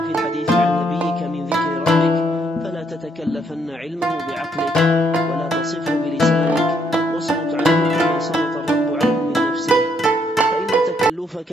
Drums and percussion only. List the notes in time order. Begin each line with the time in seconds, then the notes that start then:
0.50 taiko high
1.87 taiko rim
2.56 taiko high
3.27 taiko high
4.77 taiko rim
5.14 taiko rim
6.22 taiko high
7.66 taiko rim
9.03 taiko high
10.39 taiko rim
10.72 taiko rim